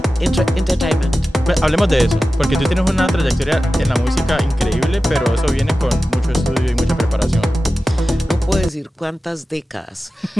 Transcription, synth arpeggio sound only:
\new Staff \with { instrumentName = "Synth arpeggio sound" } { \clef bass \time 4/4 \key c \lydian \tempo 4 = 138 r8 c'16 e16 e16 r8 c'16 e16 e16 r8 c'16 e16 e16 r16 | r16 c'16 e16 e16 r8 c'16 e16 e16 r8 c'16 e16 e16 r8 | c'16 e16 e16 r8 c'16 e16 e16 r8 fis16 e16 e16 r16 e16 e'16 | e16 e16 r8 e16 e16 e16 r8 e16 e16 e16 r8 e16 e16 |
e16 r8 e16 e16 e16 r8 e16 e16 e16 r8 e16 e16 e16 | }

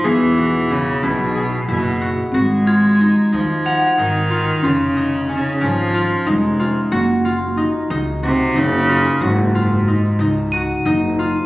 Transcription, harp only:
\new Staff \with { instrumentName = "Harp" } { \time 7/8 \key ges \lydian \tempo 4 = 92 gis'8 fis'8 e'8 e'8 gis'8 e'8 fis'8 | ges'8 f'8 ees'8 ees'8 ges''8 ees'8 f'8 | f'8 ees'8 des'8 des'8 f'8 ees'8 f'8 | ges'8 f'8 ees'8 ees'8 ges'8 ees'8 f'8 |
ges'8 f'8 ees'8 ees'8 ges'8 ees'8 f'8 | }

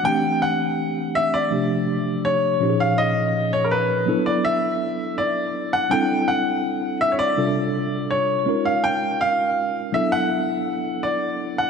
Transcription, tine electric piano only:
\new Staff \with { instrumentName = "Tine electric piano" } { \time 4/4 \key e \minor \tempo 4 = 82 <e a c' d' g'>2 <c f a d' g'>4. <bes, f des' ees' g' aes'>8~ | <bes, f des' ees' g' aes'>4. <fis b d' e' a'>2~ <fis b d' e' a'>8 | <g c' d' e' a'>2 <c g d' f' a'>4. <aes des' ees' f' bes'>8~ | <aes des' ees' f' bes'>4. <fis b d' e' a'>2~ <fis b d' e' a'>8 | }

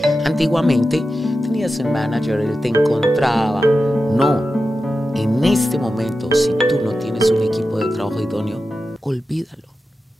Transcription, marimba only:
\new Staff \with { instrumentName = "Marimba" } { \time 3/4 \key d \major \tempo 4 = 100 d''2~ d''8 r8 | r4. a'8 b'4 | a'4 fis'4. r8 | r4. a'8 b'4 |
a'4 fis'4. r8 | }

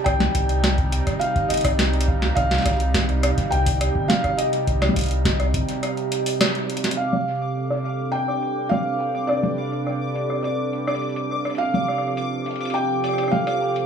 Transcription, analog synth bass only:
\new Staff \with { instrumentName = "Analog synth bass" } { \clef bass \time 4/4 \key c \minor \tempo 4 = 104 c,16 r16 c,4~ c,16 r8. g,,16 c,4~ c,16 | c,16 r16 c,4~ c,16 r16 c,8. g,,16 r4 | c,16 r16 c,4~ c,16 r2 r16 | r1 |
r1 | r1 | }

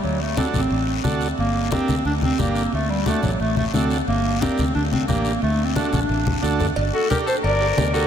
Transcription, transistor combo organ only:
\new Staff \with { instrumentName = "Transistor combo organ" } { \time 4/4 \key g \minor \tempo 4 = 178 r4 <d' fis' a'>8 r4. <d' fis' a'>8 r8 | r4 <d' g' bes'>8 r4. <d' g' bes'>8 r8 | r4 <d' fis' a'>8 r4. <d' fis' a'>8 r8 | r4 <d' g' bes'>8 r4. <d' g' bes'>8 r8 |
r4 <d' fis' a'>8 r4. <d' fis' a'>8 r8 | r4 <d' g' bes'>8 r4 <d' g' bes'>8 <d' g' bes'>8 <d' g' bes'>8 | }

